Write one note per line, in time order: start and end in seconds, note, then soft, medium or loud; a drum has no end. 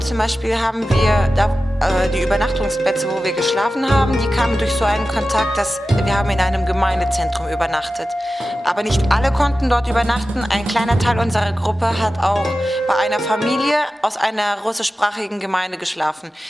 0.00 0.62 C2 loud
0.00 0.40 A#4 medium
0.82 0.97 C5 medium
0.90 2.62 F1 loud
0.90 1.62 C#5 medium
0.90 1.96 C#5 medium
0.90 riq medium
0.90 frame drum loud
0.90 darbuka dum loud
1.40 riq soft
1.40 darbuka ka soft
1.66 1.93 C#5 medium
1.90 1.97 C5 medium
1.90 3.40 C5 medium
1.90 riq soft
1.90 darbuka tek medium
1.90 frame drum medium
1.98 2.04 C5 medium
2.04 2.13 C5 medium
2.13 2.21 C5 medium
2.21 2.26 C5 medium
2.27 2.34 C5 medium
2.34 2.42 C5 medium
2.42 2.49 C5 medium
2.50 2.54 C5 medium
2.55 2.63 C5 medium
2.63 2.72 C5 medium
2.72 2.79 C5 soft
2.80 2.88 C5 medium
2.88 2.95 C5 medium
2.88 riq soft
2.96 3.02 C5 medium
3.02 3.10 C5 medium
3.10 3.16 C5 medium
3.17 3.24 C5 medium
3.25 4.30 C5 medium
3.38 4.13 A#4 medium
3.38 3.92 A#4 medium
3.38 riq medium
3.38 darbuka tek medium
3.38 frame drum medium
3.88 5.62 C2 medium
3.88 5.09 G#4 medium
3.88 4.42 G#4 medium
3.88 riq medium
3.88 darbuka dum loud
3.88 frame drum medium
4.13 5.26 A#4 medium
4.39 4.44 C#5 medium
4.39 4.89 C#5 medium
4.39 riq soft
4.44 4.54 C#5 medium
4.54 4.59 C#5 medium
4.60 4.67 C#5 medium
4.67 4.74 C#5 medium
4.74 4.82 C#5 medium
4.82 4.88 C#5 medium
4.88 4.95 C#5 medium
4.88 riq medium
4.88 darbuka tek medium
4.88 frame drum medium
4.96 5.05 C#5 medium
5.06 5.13 C#5 medium
5.13 5.28 C5 medium
5.13 5.21 C#5 medium
5.21 6.23 C#5 medium
5.28 5.91 C#5 medium
5.38 6.33 D#5 loud
5.89 7.62 C2 loud
5.89 9.86 F5 loud
5.89 9.90 F5 medium
5.89 riq medium
5.89 darbuka dum loud
5.89 frame drum medium
6.40 riq soft
6.40 darbuka ka soft
6.89 riq soft
6.89 darbuka tek medium
6.89 frame drum medium
7.41 riq soft
7.91 riq soft
7.91 darbuka ka soft
8.40 riq soft
8.40 darbuka tek medium
8.40 frame drum medium
8.89 10.62 C2 loud
8.89 riq medium
8.89 frame drum medium
8.89 darbuka dum medium
9.40 riq soft
9.40 darbuka ka soft
9.90 riq medium
9.90 darbuka tek medium
9.90 frame drum medium
10.03 riq medium
10.16 riq medium
10.29 riq medium
10.41 riq medium
10.54 riq medium
10.66 riq medium
10.79 riq medium
10.90 12.62 F2 loud
10.90 riq medium
10.90 darbuka dum loud
10.90 frame drum loud
11.42 riq soft
11.42 darbuka ka soft
11.91 riq soft
11.91 frame drum medium
12.36 12.51 C#5 medium
12.40 13.18 C5 loud
12.40 riq soft
12.45 13.48 C5 medium
12.92 riq soft
13.16 13.56 A#4 medium
13.16 13.71 A#4 medium
13.41 13.71 C#5 medium
13.41 riq soft
13.41 darbuka tek medium
13.41 frame drum medium
13.54 13.66 C5 medium
13.65 13.71 A#4 medium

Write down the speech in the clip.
Zum Beispiel haben wir, da äh, die Übernachtungsplätze, wo wir geschlafen haben, die kamen durch so einen Kontakt, dass wir haben in einem Gemeindezentrum übernachtet. Aber nicht alle konnten dort übernachten. Ein kleiner Teil unserer Gruppe hat auch bei einer Familie aus einer russischsprachigen Gemeinde geschlafen.